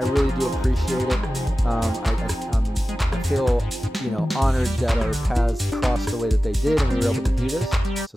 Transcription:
Already playing: string section F3 C4 D#4 G#4, ambient pad F4 C5 G#5
0.05 acid bass G#2, closed hi-hat, maracas
0.17 acid bass D#2, kick, clap, closed hi-hat, maracas
0.29 acid bass F3, closed hi-hat, maracas
0.36 ambient pad G5
0.40 open hi-hat, maracas
0.53 acid bass F1, closed hi-hat, maracas
0.64 acid bass F2, kick, closed hi-hat, maracas
0.76 acid bass D#2, closed hi-hat, maracas
0.88 acid bass F3, open hi-hat, maracas
1.00 acid bass G#2, closed hi-hat, maracas
1.11 acid bass G#3, kick, clap, closed hi-hat, maracas
1.23 acid bass C3, cross-stick, maracas
1.35 open hi-hat, maracas
1.47 acid bass G#3, kick, closed hi-hat, maracas
1.58 kick, closed hi-hat, maracas
1.71 maracas
1.82 acid bass F2, open hi-hat, maracas
1.94 closed hi-hat, maracas
2.06 acid bass G#3, kick, clap, closed hi-hat, maracas
2.18 acid bass F3, closed hi-hat, maracas
2.29 acid bass F2, cross-stick, open hi-hat, maracas
2.41 closed hi-hat, maracas
2.53 kick, closed hi-hat, maracas
2.65 closed hi-hat, maracas
2.76 kick, open hi-hat, maracas
2.89 acid bass G#3, closed hi-hat, maracas
3.00 acid bass D#2, kick, clap, closed hi-hat, maracas
3.12 acid bass F3, cross-stick, closed hi-hat, maracas
3.24 acid bass F2, open hi-hat, maracas
3.36 acid bass F3, closed hi-hat, maracas
3.47 acid bass F2, kick, cross-stick, clap, closed hi-hat, maracas
3.59 acid bass G#2, closed hi-hat, maracas
3.71 open hi-hat, maracas
3.83 acid bass G#2, closed hi-hat, maracas
3.95 snare
4.07 high tom
4.18 mid tom
4.30 snare
4.42 acid bass G2, ambient pad G4, kick, closed hi-hat, crash, sub drop, maracas
4.54 acid bass F2, maracas
4.65 acid bass G3, open hi-hat, maracas
4.78 acid bass A#2, closed hi-hat, maracas
4.89 acid bass A#3, kick, clap, closed hi-hat, maracas
4.98 acid bass D3, ambient pad D5, cross-stick, closed hi-hat, maracas
5.13 open hi-hat, maracas
5.24 acid bass A#3, kick, closed hi-hat, maracas
5.35 fm electric piano F4, ambient pad A#5, kick, closed hi-hat, maracas
5.48 closed hi-hat, maracas
5.59 acid bass G2, open hi-hat, maracas
5.72 fm electric piano D4, closed hi-hat, maracas
5.83 acid bass A#3, kick, clap, closed hi-hat, maracas
5.96 acid bass G3, closed hi-hat, maracas
6.07 acid bass G2, cross-stick, open hi-hat, maracas
6.19 closed hi-hat, maracas
6.31 kick, closed hi-hat, maracas
6.43 maracas
6.54 kick, open hi-hat, maracas
6.66 acid bass A#3, closed hi-hat, maracas
6.78 acid bass F2, kick, clap, closed hi-hat, maracas
6.90 acid bass G3, fm electric piano C4, closed hi-hat, maracas
7.01 acid bass G2, open hi-hat, maracas
7.14 acid bass G3, closed hi-hat, maracas
7.25 acid bass G2, kick, cross-stick, closed hi-hat, maracas
7.37 acid bass A#2, closed hi-hat, maracas
7.49 open hi-hat, maracas
7.61 acid bass A#2, closed hi-hat, maracas
7.73 acid bass F2, kick, clap, closed hi-hat, maracas
7.84 acid bass G3, closed hi-hat, maracas
7.96 open hi-hat, maracas

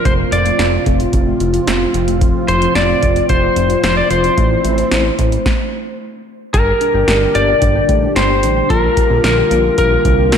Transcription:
Already playing: analog synth pad F3
0.05 analog synth bass F1, analog synth pad A2 C3 C4 F4, synth pluck A3, lead electric guitar C5, kick, closed hi-hat
0.32 analog synth bass F1, synth pluck F3, lead electric guitar D5, closed hi-hat
0.46 synth pluck A3, closed hi-hat
0.59 analog synth bass F1, synth pluck F4, snare, closed hi-hat
0.73 synth pluck F3
0.86 analog synth bass F1, synth pluck A3, kick, closed hi-hat
1.00 synth pluck F4, closed hi-hat
1.13 analog synth bass F1, synth pluck F3, kick, closed hi-hat
1.27 synth pluck A3
1.40 analog synth bass F1, synth pluck F4, closed hi-hat
1.54 synth pluck F3, closed hi-hat
1.67 analog synth bass F1, synth pluck A3, snare, closed hi-hat
1.81 synth pluck F4
1.94 analog synth bass F1, analog synth pad A2, synth pluck F3, closed hi-hat
2.08 synth pluck A3, closed hi-hat
2.21 synth pluck F3, kick, closed hi-hat
2.35 synth pluck A3
2.48 analog synth bass F1, synth pluck F4, lead electric guitar C5, closed hi-hat
2.62 synth pluck F3, closed hi-hat
2.75 analog synth bass F1, lead electric guitar D5, snare, closed hi-hat
2.89 synth pluck F4
3.02 analog synth bass F1, synth pluck F3, kick, closed hi-hat
3.16 synth pluck A3, closed hi-hat
3.29 analog synth bass F1, synth pluck F4, lead electric guitar C5, kick, closed hi-hat
3.43 synth pluck F3
3.56 analog synth bass F1, synth pluck A3, closed hi-hat
3.70 synth pluck F4, closed hi-hat
3.84 analog synth bass F1, synth pluck F3, lead electric guitar C5, snare, closed hi-hat
3.97 synth pluck A3, lead electric guitar D5
4.11 analog synth bass F1, synth pluck F4, lead electric guitar C5, closed hi-hat
4.24 synth pluck F3, closed hi-hat
4.38 analog synth bass A1, analog synth pad E3 C4 E4, synth pluck A3, kick, closed hi-hat
4.65 analog synth bass A1, synth pluck E3, closed hi-hat
4.78 synth pluck A3, closed hi-hat
4.92 analog synth bass A1, synth pluck E4, snare, closed hi-hat
5.05 synth pluck E3
5.19 analog synth bass A1, synth pluck A3, kick, closed hi-hat
5.32 synth pluck E4, closed hi-hat
5.46 kick, snare
6.54 analog synth bass G1, analog synth pad A#2 D3 G3 D4 G4, lead electric guitar A#4, synth pluck G5, kick, closed hi-hat
6.67 synth pluck G4
6.81 synth pluck D4, closed hi-hat
6.94 analog synth bass G1, synth pluck G5
7.08 analog synth bass G1, synth pluck G4, snare, closed hi-hat
7.21 synth pluck D4
7.35 analog synth bass G1, lead electric guitar D5, synth pluck G5, closed hi-hat
7.49 synth pluck G4
7.62 analog synth bass G1, synth pluck D4, kick, closed hi-hat
7.75 synth pluck G5
7.89 analog synth bass A1, synth pluck G4, kick, closed hi-hat
8.02 synth pluck D4
8.16 analog synth bass G1, lead electric guitar C5, synth pluck G5, snare, closed hi-hat
8.30 synth pluck G4
8.43 analog synth bass A1, synth pluck D4, closed hi-hat
8.57 synth pluck G5
8.70 analog synth bass A#1, analog synth pad D3 A#3 F4 G4, synth pluck F4, lead electric guitar A#4, kick, closed hi-hat
8.84 synth pluck D4
8.97 synth pluck G4, kick, closed hi-hat
9.11 analog synth bass A#1, synth pluck F4
9.24 analog synth bass A#1, synth pluck D4, lead electric guitar A#4, snare, closed hi-hat
9.38 synth pluck G4
9.51 analog synth bass A#1, synth pluck F4, closed hi-hat
9.78 analog synth bass A#1, lead electric guitar A#4, kick, closed hi-hat
9.92 synth pluck F4
10.05 analog synth bass C2, synth pluck D4, kick, closed hi-hat
10.19 synth pluck G4
10.32 analog synth bass A#1, synth pluck F4, snare, closed hi-hat

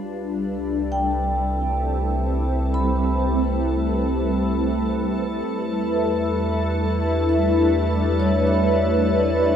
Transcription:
Already playing: ambient pad G3 D4 B4
0.01 sub bass C2, synth drone A3 A4
0.73 ambient pad C4
0.83 ambient pad E4
0.92 vibraphone G5
2.74 vibraphone B5
5.46 sub bass E2
6.12 ambient pad D4
7.29 vibraphone E5
8.20 vibraphone C#5
8.47 vibraphone E5

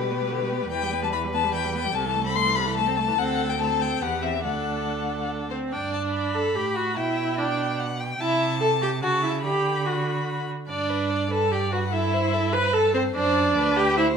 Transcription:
Already playing: cello B2, violin G4 B4
0.01 viola G3
0.11 viola B3
0.21 viola G3
0.31 viola D3
0.42 viola G3
0.52 viola B3
0.62 viola G3
0.72 cello E2, viola E3, violin B4 G5
0.82 viola G3
0.93 viola B3
1.03 viola G3, violin A5
1.13 viola E3, violin B5
1.24 viola G3
1.34 viola B3, violin A5
1.44 viola G3
1.54 viola E3, violin G5
1.64 viola G3
1.75 viola B3, violin G5
1.85 viola G3
1.95 cello C2, viola C3, violin A4 A5
2.05 viola E3
2.15 viola A3
2.25 viola C4, violin B5
2.35 viola A3, violin C6
2.46 viola E3
2.56 viola C3, violin B5
2.66 viola E3
2.76 viola A3, violin A5
2.87 viola C4
2.97 viola A3, violin A5
3.07 viola E3
3.18 cello D2, viola C4, violin A4 F#5
3.50 violin G5
3.59 viola C4, violin A4 A5
3.81 violin G5
4.01 cello E2, viola B3, violin G4 F#5
4.22 viola C4, violin E5
4.44 cello D2, viola D4, violin A4 F#5
5.50 viola C4, violin C5
5.72 cello G2, viola D4, violin D5 G5
5.93 violin A5
6.14 violin B5
6.34 viola A4, violin A5
6.55 cello A2, viola G4, violin G5
6.76 viola F#4, violin F#5
6.96 cello B2, viola E4, violin E5 G5
7.38 viola D4, violin D5 G5
7.80 violin F#5
8.00 violin G5
8.20 cello C3, viola E4, violin E5 A5
8.61 viola A4, violin A5
8.82 viola G4, violin G5
9.02 cello C#3, viola F#4, violin F#5 A5
9.23 viola E4, violin E5
9.43 cello D3, viola G4, violin G5 B5
9.86 viola F#4, violin F#5
10.69 cello G2, viola D4, violin D5
10.89 violin B4
11.10 violin D5
11.31 viola A4, violin B4 A5
11.51 viola G4, violin D5 G5
11.72 viola F#4, violin B4 F#5
11.92 viola E4, violin A4 E5
12.13 violin C5
12.33 violin A4
12.53 viola B4, violin C5 B5
12.73 viola A4, violin A4 A5
12.94 viola C4, violin C5
13.15 cello F#2, viola D4, violin C5 D5
13.56 cello D2, violin B4
13.76 viola G4, violin G5
13.97 viola E4, violin C5 E5

